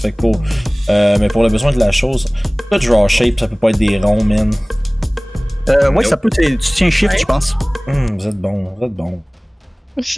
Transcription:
0.01 open hi-hat medium
0.01 shaker soft
0.19 0.59 G#1 medium
0.19 kick medium
0.19 high tom soft
0.19 shaker soft
0.34 open hi-hat soft
0.34 mid tom medium
0.51 mid tom medium
0.51 open hi-hat soft
0.51 shaker medium
0.65 0.78 D#1 medium
0.65 kick loud
0.65 open hi-hat medium
0.65 crash loud
0.65 shaker medium
0.84 shaker soft
1.15 1.56 D#1 medium
1.15 kick loud
1.15 open hi-hat soft
1.15 shaker medium
1.30 cross-stick loud
1.30 open hi-hat medium
1.30 shaker medium
1.49 shaker soft
1.62 2.04 D#1 medium
1.62 open hi-hat soft
1.80 open hi-hat soft
1.80 shaker medium
1.95 open hi-hat medium
1.95 shaker medium
2.13 2.53 D#1 medium
2.13 shaker soft
2.27 open hi-hat medium
2.45 kick medium
2.45 open hi-hat soft
2.45 shaker medium
2.59 cross-stick loud
2.59 open hi-hat medium
2.59 shaker medium
2.77 3.17 D#1 medium
2.77 mid tom medium
2.77 shaker soft
2.91 open hi-hat soft
3.09 open hi-hat soft
3.09 shaker medium
3.24 3.36 D#1 loud
3.24 kick loud
3.24 open hi-hat medium
3.24 shaker medium
3.42 shaker soft
3.73 4.14 D#1 medium
3.73 kick loud
3.73 open hi-hat soft
3.73 shaker medium
3.88 cross-stick loud
3.88 open hi-hat medium
3.88 shaker medium
4.06 shaker soft
4.20 4.62 D#1 medium
4.20 open hi-hat soft
4.38 kick medium
4.38 open hi-hat soft
4.38 shaker medium
4.52 open hi-hat medium
4.52 shaker medium
4.70 5.11 D#1 medium
4.70 cross-stick soft
4.70 shaker soft
4.85 open hi-hat medium
5.03 kick loud
5.03 open hi-hat soft
5.03 shaker medium
5.17 cross-stick loud
5.17 open hi-hat medium
5.17 shaker medium
5.35 5.75 D#1 medium
5.35 kick medium
5.35 mid tom medium
5.35 shaker soft
5.50 open hi-hat soft
5.67 open hi-hat soft
5.67 shaker medium
5.82 5.94 F1 loud
5.82 kick loud
5.82 open hi-hat medium
5.82 shaker medium
6.00 shaker soft
6.32 6.72 F1 medium
6.32 kick loud
6.32 open hi-hat soft
6.32 shaker medium
6.46 cross-stick loud
6.46 open hi-hat medium
6.46 shaker medium
6.65 shaker soft
6.78 7.20 F1 medium
6.78 open hi-hat soft
6.96 open hi-hat soft
6.96 shaker medium
7.11 open hi-hat soft
7.11 shaker medium
7.29 7.69 F1 loud
7.29 shaker soft
7.43 open hi-hat medium
7.60 kick loud
7.60 open hi-hat soft
7.60 shaker medium
7.75 cross-stick loud
7.75 open hi-hat medium
7.75 shaker medium
7.93 8.08 F1 medium
7.93 mid tom medium
7.93 shaker soft

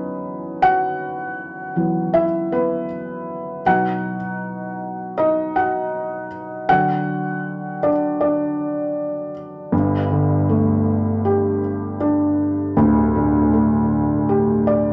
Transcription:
0.00 1.76 E3 soft
0.00 1.76 F#3 soft
0.00 1.77 B3 medium
0.00 3.67 C#4 medium
0.00 3.67 D#4 medium
0.00 0.58 B4 medium
0.00 3.67 C#5 medium
0.00 3.67 D#5 medium
0.62 2.10 F#4 medium
0.62 2.18 F#5 medium
1.76 2.86 E3 soft
1.76 2.86 F#3 soft
1.76 2.51 B3 soft
2.14 2.23 E4 medium
2.14 2.22 E5 medium
2.52 3.62 B3 medium
2.52 3.62 B4 medium
3.66 4.16 B2 soft
3.66 4.16 F#3 soft
3.66 4.17 D#4 medium
3.66 5.14 F#4 medium
3.66 5.14 F#5 medium
5.18 5.53 D#4 medium
5.18 5.53 D#5 medium
5.56 6.28 F#4 medium
5.56 6.28 F#5 medium
6.69 7.79 D3 soft
6.69 7.79 F#3 soft
6.69 7.80 C4 medium
6.69 7.80 F#4 medium
6.69 7.86 F#5 loud
7.83 7.92 D4 medium
7.83 7.92 D5 medium
8.21 9.31 D4 medium
8.21 9.31 D5 medium
9.72 12.72 G1 medium
9.72 12.73 G2 medium
10.11 11.59 D3 medium
10.49 11.97 A3 medium
11.25 12.73 G4 medium
12.00 13.49 D4 medium
12.77 14.93 D1 medium
12.77 14.93 D2 medium
13.15 14.63 D3 medium
13.53 14.93 A3 medium
14.29 14.93 G4 medium
14.67 14.93 D5 medium

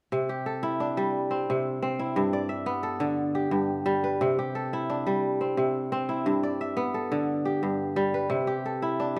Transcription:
0.12 1.49 C3 medium
0.29 1.71 G4 medium
0.46 1.78 A4 medium
0.63 1.99 E4 medium
0.80 2.48 D4 medium
0.97 2.22 G3 medium
1.31 1.82 C4 medium
1.50 2.22 C3 medium
1.82 2.72 C4 medium
1.99 3.56 E4 medium
2.16 3.50 G2 medium
2.33 3.44 D5 medium
2.49 3.52 E5 medium
2.66 4.27 B3 medium
2.83 4.15 A4 medium
3.00 4.26 D3 medium
3.35 4.38 G4 medium
3.51 4.26 G2 medium
3.86 4.26 G3 medium
4.04 5.27 B4 medium
4.21 5.56 C3 medium
4.39 5.80 G4 medium
4.55 5.87 A4 medium
4.73 6.08 E4 medium
4.90 6.58 D4 medium
5.07 6.31 G3 medium
5.41 5.92 C4 medium
5.57 6.31 C3 medium
5.92 6.83 C4 medium
6.09 7.66 E4 medium
6.26 7.61 G2 medium
6.43 7.54 D5 medium
6.61 7.64 E5 medium
6.77 8.36 B3 medium
6.94 8.26 A4 medium
7.12 8.36 D3 medium
7.45 8.47 G4 medium
7.63 8.36 G2 medium
7.96 8.36 G3 medium
8.14 9.19 B4 medium
8.30 9.19 C3 medium
8.47 9.19 G4 medium
8.66 9.19 A4 medium
8.82 9.19 E4 medium
9.00 9.19 D4 medium

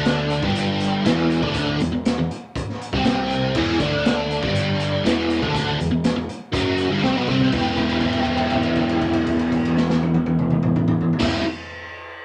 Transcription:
0.00 0.39 D2 medium
0.00 0.43 D3 medium
0.00 0.44 D4 loud
0.05 snare loud
0.05 closed hi-hat medium
0.30 closed hi-hat medium
0.42 1.01 G1 medium
0.42 1.05 G2 medium
0.42 1.05 G3 loud
0.42 kick loud
0.55 closed hi-hat loud
0.80 closed hi-hat medium
1.05 1.40 E1 medium
1.05 1.42 E2 medium
1.05 1.42 E3 loud
1.05 snare loud
1.05 closed hi-hat loud
1.30 closed hi-hat medium
1.42 1.77 D2 loud
1.42 1.79 D3 medium
1.42 1.80 D4 medium
1.42 kick loud
1.54 kick medium
1.54 closed hi-hat medium
1.79 1.91 E1 medium
1.79 1.91 E2 medium
1.79 closed hi-hat medium
1.92 2.16 E1 medium
1.92 2.12 E2 medium
2.05 snare loud
2.05 closed hi-hat loud
2.18 2.29 E1 medium
2.18 2.30 E2 medium
2.31 closed hi-hat medium
2.56 kick loud
2.56 closed hi-hat loud
2.70 snare soft
2.81 closed hi-hat medium
2.92 3.51 C2 medium
2.92 3.55 C3 medium
2.92 3.55 C4 loud
2.92 kick loud
3.05 snare loud
3.05 closed hi-hat medium
3.30 closed hi-hat medium
3.54 3.78 E1 loud
3.54 3.79 E2 medium
3.54 3.79 E3 loud
3.54 kick loud
3.54 crash loud
3.79 4.38 D2 loud
3.79 4.41 D3 medium
3.79 4.42 D4 loud
3.79 kick loud
3.79 closed hi-hat medium
4.05 snare loud
4.05 closed hi-hat medium
4.31 closed hi-hat medium
4.42 5.01 G1 loud
4.42 5.04 G2 medium
4.42 5.04 G3 medium
4.42 kick loud
4.55 closed hi-hat loud
4.80 closed hi-hat medium
5.04 5.39 E1 medium
5.04 5.41 E2 medium
5.04 5.42 E3 loud
5.04 snare loud
5.04 closed hi-hat medium
5.30 closed hi-hat medium
5.42 5.77 D2 loud
5.42 5.79 D3 medium
5.42 5.79 D4 medium
5.42 kick loud
5.55 kick loud
5.55 closed hi-hat loud
5.78 5.90 E1 medium
5.78 5.90 E2 medium
5.78 closed hi-hat medium
5.91 6.14 E1 medium
5.91 6.11 E2 medium
6.04 snare loud
6.04 closed hi-hat loud
6.16 6.28 E1 medium
6.16 6.29 E2 medium
6.29 closed hi-hat medium
6.52 6.88 F#1 medium
6.52 6.89 F#2 medium
6.52 6.90 F#3 loud
6.52 kick loud
6.52 closed hi-hat medium
6.77 closed hi-hat medium
6.89 7.01 G1 medium
6.89 7.03 G2 medium
6.89 7.03 G3 loud
7.01 7.12 C2 medium
7.01 7.15 C3 medium
7.01 7.16 C4 loud
7.01 snare medium
7.13 7.26 B1 medium
7.13 7.28 B2 medium
7.17 7.28 B3 loud
7.28 7.51 C2 loud
7.28 7.52 C3 medium
7.28 7.53 C4 loud
7.28 kick medium
7.40 kick medium
7.52 11.10 E1 medium
7.52 11.14 E3 medium
7.52 11.15 B3 loud
7.52 11.15 E4 loud
7.52 kick loud
7.52 crash medium
7.57 11.16 G4 loud
7.76 kick medium
7.76 crash soft
7.89 crash soft
8.00 kick medium
8.00 crash soft
8.13 crash soft
8.25 kick medium
8.25 crash soft
8.37 crash soft
8.50 kick medium
8.50 crash medium
8.63 crash soft
8.75 kick medium
8.75 crash soft
8.89 crash soft
9.01 kick medium
9.01 crash medium
9.13 crash soft
9.27 kick medium
9.27 crash medium
9.39 crash soft
9.52 kick medium
9.52 crash medium
9.65 crash soft
9.77 snare medium
9.90 snare medium
10.03 high tom medium
10.14 high tom medium
10.26 high tom medium
10.39 mid tom medium
10.50 mid tom medium
10.63 mid tom medium
10.76 mid tom loud
10.88 mid tom medium
11.01 floor tom loud
11.13 floor tom medium
11.19 11.41 E1 medium
11.19 11.42 E3 medium
11.19 11.43 B3 loud
11.19 11.44 E4 loud
11.19 kick loud
11.19 snare medium
11.19 crash loud
11.23 11.44 G4 loud

